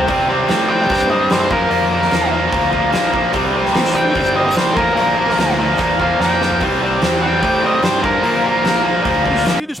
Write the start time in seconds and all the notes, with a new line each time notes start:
0.08 C3 G3 C4, kick, open hi-hat
0.28 C3 G3 C4
0.48 A2 C3 G3 C4, snare, open hi-hat
0.70 C3 G3 C4 G5
0.89 G2 C3 G3 C4, kick, open hi-hat
1.09 C3 G3 C4 D#5
1.30 F#2 C3 G3 C4 C5, snare, open hi-hat
1.49 A#2 F3 A#3, kick
1.53 A#4
1.69 F2 A#2 F3 A#3, open hi-hat
1.90 A#2 F3 A#3
2.02 snare
2.10 E2 A#2 F3 A#3, snare, open hi-hat
2.29 A#2 F3 A#3
2.51 D2 A#2 F3 A#3, kick, open hi-hat
2.70 A#2 F3 A#3, kick
2.90 A#1 A#2 F3 A#3, snare, open hi-hat
3.12 A#2 F3 A#3, kick
3.33 C2 C3 G3 C4, kick, open hi-hat
3.53 C3 G3 C4
3.66 snare
3.72 A1 C3 G3 C4, snare, open hi-hat
3.92 C3 G3 C4 G5
4.13 G1 C3 G3 C4, kick, open hi-hat
4.34 C3 G3 C4 D#5
4.54 A1 C3 G3 C4 C5, snare, open hi-hat
4.74 A#2 F3 A#3 A#4, kick
4.95 A#1 A#2 F3 A#3, open hi-hat
5.17 A#2 F3 A#3
5.30 snare
5.37 D2 A#2 F3 A#3, snare, open hi-hat
5.58 A#2 F3 A#3
5.76 E2 A#2 F3 A#3, kick, open hi-hat
5.99 A#2 F3 A#3 F5, kick
6.19 F2 A#2 F3 A#3 G5, snare
6.41 A#2 F3 A#3, snare
6.50 floor tom
6.60 C2 C3 G3 C4, kick, open hi-hat
6.80 C3 G3 C4
7.01 E2 C3 G3 C4, snare, open hi-hat
7.21 C3 G3 C4 G5
7.40 A2 C3 G3 C4, kick, open hi-hat
7.62 C3 G3 C4
7.66 D#5
7.83 G2 C3 G3 C4 C5, snare, open hi-hat
8.01 A#2 F3 A#3, kick
8.05 A#4
8.22 A#2 F3 A#3, open hi-hat
8.43 A#2 F3 A#3
8.63 A#1 A#2 F3 A#3, snare, open hi-hat
8.82 A#2 F3 A#3
9.02 D2 A#2 F3 A#3, kick, open hi-hat
9.23 A#2 F3 A#3, kick
9.45 A#1 A#2 F3 A#3, snare, open hi-hat